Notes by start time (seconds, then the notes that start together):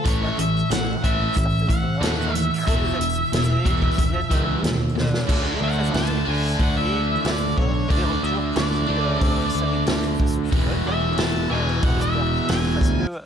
0.05 A1 A2 E3 A3 C#5, kick, closed hi-hat
0.38 A1 A2 E3 E5, closed hi-hat
0.70 A1 A2 E3 F#5, snare, closed hi-hat
1.04 A1 A2 E3 A3 E5, kick, closed hi-hat
1.36 A1 A2 E3 E5, kick, closed hi-hat
1.69 A2 E3 F#5, kick, closed hi-hat
2.01 D#2 A2 E3 A3, snare, closed hi-hat
2.34 A2 E3 E5, closed hi-hat
2.67 E1 E2 B2 E3 E5, kick, closed hi-hat
2.99 E1 E2 B2, closed hi-hat
3.32 E1 E2 B2, snare, closed hi-hat
3.65 E1 E2 B2 E3, kick, closed hi-hat
3.82 kick
3.97 E1 E2 B2, kick, closed hi-hat
4.30 C#2 E2 B2 E3, kick, closed hi-hat
4.63 D#2 E2 B2, snare, closed hi-hat
4.95 E2 B2, snare
5.14 snare
5.27 D2 D3 A3 D4, kick, crash
5.61 D2 F#5
5.94 D2 A5, snare, open hi-hat
6.25 D2 D3 A3 D4 G#5
6.59 D2 F#5, kick, open hi-hat
6.77 E5
7.25 D2 D5, snare, open hi-hat
7.58 B1 C#5, kick
7.89 D2 D3 A3 D4 D5, kick, open hi-hat
8.23 D2 E5
8.56 D2 D5, snare, open hi-hat
8.87 D2 D3 A3 D4
9.21 D2, kick, open hi-hat
9.55 D2
9.87 D2, snare, open hi-hat
10.20 D2, kick
10.51 E1 E2 B2 E3, kick, open hi-hat
10.86 E1 E5
11.18 E1 A5, snare, open hi-hat
11.50 E1 E2 B2 E3 G#5
11.83 E1 F#5, kick, open hi-hat
12.01 E5
12.49 E1 G#5, snare, open hi-hat
12.81 D2, kick